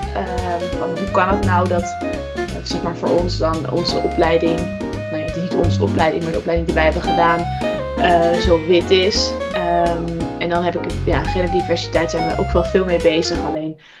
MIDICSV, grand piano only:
0, 0, Header, 1, 2, 480
1, 0, Start_track
1, 0, Tempo, 350672
1, 41, Time_signature, 3, 2, 24, 8
1, 18547, End_track
2, 0, Start_track
2, 0, Title_t, "Grand piano"
2, 0, Program_c, 0, 0
2, 984, Note_on_c, 0, 71, 59
2, 989, Note_on_c, 0, 68, 66
2, 992, Note_on_c, 0, 61, 54
2, 993, Note_on_c, 0, 63, 51
2, 993, Note_on_c, 0, 65, 56
2, 1718, Note_off_c, 0, 71, 0
2, 1721, Note_off_c, 0, 68, 0
2, 1722, Note_off_c, 0, 61, 0
2, 1723, Note_off_c, 0, 63, 0
2, 1723, Note_off_c, 0, 65, 0
2, 1787, Note_on_c, 0, 59, 71
2, 1787, Note_on_c, 0, 65, 69
2, 1788, Note_on_c, 0, 61, 69
2, 1790, Note_on_c, 0, 63, 68
2, 1793, Note_on_c, 0, 68, 85
2, 1942, Note_off_c, 0, 59, 0
2, 1943, Note_off_c, 0, 61, 0
2, 1943, Note_off_c, 0, 65, 0
2, 1944, Note_off_c, 0, 63, 0
2, 1946, Note_off_c, 0, 68, 0
2, 2750, Note_on_c, 0, 61, 68
2, 2751, Note_on_c, 0, 68, 82
2, 2752, Note_on_c, 0, 59, 67
2, 2754, Note_on_c, 0, 65, 66
2, 2756, Note_on_c, 0, 63, 63
2, 2904, Note_off_c, 0, 61, 0
2, 2905, Note_off_c, 0, 59, 0
2, 2905, Note_off_c, 0, 68, 0
2, 2906, Note_off_c, 0, 65, 0
2, 2907, Note_off_c, 0, 63, 0
2, 3701, Note_on_c, 0, 59, 65
2, 3702, Note_on_c, 0, 61, 61
2, 3703, Note_on_c, 0, 63, 61
2, 3703, Note_on_c, 0, 65, 60
2, 3703, Note_on_c, 0, 68, 75
2, 4154, Note_off_c, 0, 59, 0
2, 4154, Note_off_c, 0, 61, 0
2, 4154, Note_off_c, 0, 63, 0
2, 4154, Note_off_c, 0, 65, 0
2, 4154, Note_off_c, 0, 68, 0
2, 4184, Note_on_c, 0, 58, 74
2, 4187, Note_on_c, 0, 63, 66
2, 4189, Note_on_c, 0, 60, 66
2, 4192, Note_on_c, 0, 66, 64
2, 4192, Note_on_c, 0, 68, 77
2, 4341, Note_off_c, 0, 58, 0
2, 4342, Note_off_c, 0, 63, 0
2, 4343, Note_off_c, 0, 60, 0
2, 4345, Note_off_c, 0, 66, 0
2, 4345, Note_off_c, 0, 68, 0
2, 5313, Note_on_c, 0, 58, 71
2, 5315, Note_on_c, 0, 63, 65
2, 5316, Note_on_c, 0, 60, 61
2, 5317, Note_on_c, 0, 66, 64
2, 5321, Note_on_c, 0, 68, 77
2, 5796, Note_off_c, 0, 58, 0
2, 5797, Note_off_c, 0, 60, 0
2, 5797, Note_off_c, 0, 63, 0
2, 5798, Note_off_c, 0, 66, 0
2, 5800, Note_off_c, 0, 68, 0
2, 6095, Note_on_c, 0, 58, 71
2, 6102, Note_on_c, 0, 63, 66
2, 6106, Note_on_c, 0, 61, 62
2, 6106, Note_on_c, 0, 65, 62
2, 6111, Note_on_c, 0, 67, 73
2, 6256, Note_off_c, 0, 58, 0
2, 6259, Note_off_c, 0, 63, 0
2, 6261, Note_off_c, 0, 61, 0
2, 6261, Note_off_c, 0, 65, 0
2, 6264, Note_off_c, 0, 67, 0
2, 6574, Note_on_c, 0, 58, 64
2, 6575, Note_on_c, 0, 61, 55
2, 6575, Note_on_c, 0, 65, 57
2, 6577, Note_on_c, 0, 67, 65
2, 6579, Note_on_c, 0, 63, 55
2, 6735, Note_off_c, 0, 58, 0
2, 6736, Note_off_c, 0, 61, 0
2, 6736, Note_off_c, 0, 65, 0
2, 6736, Note_off_c, 0, 67, 0
2, 6737, Note_off_c, 0, 63, 0
2, 7540, Note_on_c, 0, 58, 74
2, 7543, Note_on_c, 0, 61, 68
2, 7547, Note_on_c, 0, 65, 68
2, 7547, Note_on_c, 0, 67, 79
2, 7548, Note_on_c, 0, 63, 61
2, 7698, Note_off_c, 0, 58, 0
2, 7699, Note_off_c, 0, 61, 0
2, 7701, Note_off_c, 0, 65, 0
2, 7701, Note_off_c, 0, 67, 0
2, 7702, Note_off_c, 0, 63, 0
2, 8025, Note_on_c, 0, 58, 66
2, 8025, Note_on_c, 0, 61, 56
2, 8025, Note_on_c, 0, 65, 58
2, 8033, Note_on_c, 0, 63, 59
2, 8033, Note_on_c, 0, 67, 68
2, 8180, Note_off_c, 0, 58, 0
2, 8180, Note_off_c, 0, 61, 0
2, 8180, Note_off_c, 0, 65, 0
2, 8184, Note_off_c, 0, 63, 0
2, 8184, Note_off_c, 0, 67, 0
2, 9152, Note_on_c, 0, 58, 66
2, 9156, Note_on_c, 0, 63, 58
2, 9158, Note_on_c, 0, 61, 58
2, 9158, Note_on_c, 0, 67, 73
2, 9161, Note_on_c, 0, 65, 58
2, 9431, Note_off_c, 0, 58, 0
2, 9434, Note_off_c, 0, 63, 0
2, 9435, Note_off_c, 0, 61, 0
2, 9435, Note_off_c, 0, 67, 0
2, 9436, Note_off_c, 0, 65, 0
2, 9636, Note_on_c, 0, 58, 81
2, 9636, Note_on_c, 0, 61, 75
2, 9644, Note_on_c, 0, 65, 72
2, 9645, Note_on_c, 0, 63, 75
2, 9645, Note_on_c, 0, 67, 85
2, 9913, Note_off_c, 0, 58, 0
2, 9914, Note_off_c, 0, 61, 0
2, 9918, Note_off_c, 0, 63, 0
2, 9918, Note_off_c, 0, 65, 0
2, 9918, Note_off_c, 0, 67, 0
2, 10414, Note_on_c, 0, 58, 78
2, 10421, Note_on_c, 0, 60, 70
2, 10422, Note_on_c, 0, 66, 75
2, 10424, Note_on_c, 0, 63, 71
2, 10429, Note_on_c, 0, 68, 84
2, 10574, Note_off_c, 0, 58, 0
2, 10578, Note_off_c, 0, 60, 0
2, 10578, Note_off_c, 0, 66, 0
2, 10579, Note_off_c, 0, 63, 0
2, 10582, Note_off_c, 0, 68, 0
2, 10906, Note_on_c, 0, 58, 68
2, 10912, Note_on_c, 0, 61, 63
2, 10912, Note_on_c, 0, 63, 65
2, 10918, Note_on_c, 0, 65, 64
2, 10920, Note_on_c, 0, 70, 79
2, 11060, Note_off_c, 0, 58, 0
2, 11063, Note_off_c, 0, 61, 0
2, 11063, Note_off_c, 0, 63, 0
2, 11066, Note_off_c, 0, 65, 0
2, 11067, Note_off_c, 0, 70, 0
2, 12036, Note_on_c, 0, 58, 63
2, 12038, Note_on_c, 0, 60, 54
2, 12040, Note_on_c, 0, 63, 53
2, 12044, Note_on_c, 0, 66, 55
2, 12046, Note_on_c, 0, 68, 68
2, 12314, Note_off_c, 0, 58, 0
2, 12315, Note_off_c, 0, 60, 0
2, 12316, Note_off_c, 0, 63, 0
2, 12318, Note_off_c, 0, 66, 0
2, 12319, Note_off_c, 0, 68, 0
2, 12517, Note_on_c, 0, 58, 61
2, 12521, Note_on_c, 0, 60, 59
2, 12523, Note_on_c, 0, 63, 58
2, 12524, Note_on_c, 0, 68, 65
2, 12527, Note_on_c, 0, 66, 56
2, 12795, Note_off_c, 0, 58, 0
2, 12797, Note_off_c, 0, 60, 0
2, 12798, Note_off_c, 0, 63, 0
2, 12798, Note_off_c, 0, 68, 0
2, 12800, Note_off_c, 0, 66, 0
2, 13469, Note_on_c, 0, 59, 62
2, 13473, Note_on_c, 0, 63, 57
2, 13474, Note_on_c, 0, 61, 54
2, 13477, Note_on_c, 0, 65, 59
2, 13481, Note_on_c, 0, 68, 65
2, 13751, Note_off_c, 0, 59, 0
2, 13753, Note_off_c, 0, 63, 0
2, 13754, Note_off_c, 0, 61, 0
2, 13755, Note_off_c, 0, 65, 0
2, 13757, Note_off_c, 0, 68, 0
2, 13960, Note_on_c, 0, 59, 69
2, 13960, Note_on_c, 0, 61, 63
2, 13961, Note_on_c, 0, 63, 68
2, 13961, Note_on_c, 0, 68, 76
2, 13964, Note_on_c, 0, 65, 64
2, 14237, Note_off_c, 0, 59, 0
2, 14237, Note_off_c, 0, 61, 0
2, 14237, Note_off_c, 0, 63, 0
2, 14237, Note_off_c, 0, 68, 0
2, 14239, Note_off_c, 0, 65, 0
2, 14735, Note_on_c, 0, 63, 73
2, 14740, Note_on_c, 0, 56, 78
2, 14740, Note_on_c, 0, 60, 71
2, 14743, Note_on_c, 0, 66, 68
2, 14744, Note_on_c, 0, 70, 86
2, 14896, Note_off_c, 0, 63, 0
2, 14898, Note_off_c, 0, 60, 0
2, 14899, Note_off_c, 0, 56, 0
2, 14900, Note_off_c, 0, 66, 0
2, 14901, Note_off_c, 0, 70, 0
2, 15214, Note_on_c, 0, 56, 61
2, 15216, Note_on_c, 0, 60, 58
2, 15219, Note_on_c, 0, 63, 55
2, 15222, Note_on_c, 0, 66, 58
2, 15223, Note_on_c, 0, 70, 67
2, 15375, Note_off_c, 0, 56, 0
2, 15377, Note_off_c, 0, 60, 0
2, 15378, Note_off_c, 0, 63, 0
2, 15380, Note_off_c, 0, 66, 0
2, 15380, Note_off_c, 0, 70, 0
2, 16656, Note_on_c, 0, 56, 66
2, 16656, Note_on_c, 0, 60, 55
2, 16656, Note_on_c, 0, 63, 57
2, 16662, Note_on_c, 0, 70, 72
2, 16664, Note_on_c, 0, 66, 55
2, 16817, Note_off_c, 0, 56, 0
2, 16817, Note_off_c, 0, 60, 0
2, 16817, Note_off_c, 0, 63, 0
2, 16820, Note_off_c, 0, 70, 0
2, 16821, Note_off_c, 0, 66, 0
2, 18255, Note_on_c, 0, 61, 65
2, 18259, Note_on_c, 0, 56, 69
2, 18261, Note_on_c, 0, 63, 64
2, 18262, Note_on_c, 0, 65, 61
2, 18267, Note_on_c, 0, 71, 75
2, 18547, Note_off_c, 0, 56, 0
2, 18547, Note_off_c, 0, 61, 0
2, 18547, Note_off_c, 0, 63, 0
2, 18547, Note_off_c, 0, 65, 0
2, 18547, Note_off_c, 0, 71, 0
2, 18547, End_track
0, 0, End_of_file